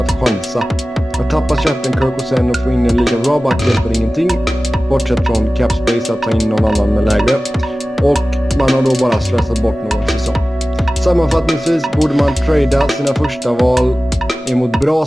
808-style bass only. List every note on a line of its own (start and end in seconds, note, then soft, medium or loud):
0.09 0.25 A1 medium
1.14 1.48 B1 loud
1.49 1.65 A1 medium
2.54 2.88 B1 medium
2.89 3.05 A1 medium
3.59 3.76 F#2 medium
3.77 4.11 B1 loud
4.30 4.46 A1 medium
4.47 5.34 B1 medium
5.35 5.69 B1 medium
5.70 5.86 A1 medium
6.75 7.09 B1 medium
7.10 7.27 A1 medium
8.16 8.50 B1 loud
8.51 8.67 A1 medium
9.21 9.37 F#2 medium
9.38 9.72 B1 loud
9.91 10.07 A1 medium
10.09 10.95 B1 medium
10.96 11.30 B1 medium
11.31 11.48 A1 medium
12.37 12.71 B1 medium
12.72 12.88 A1 medium
13.77 14.11 B1 loud
14.12 14.28 A1 medium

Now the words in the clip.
att chansa. Att tappa Chattenkirk och sen och få in en lika bra back hjälper ingenting. Bortsett från capspace att ta in någon annan med lägre. Och man har då bara slösat bort någon säsong. Sammanfattningsvis borde man trada sina första val emot bra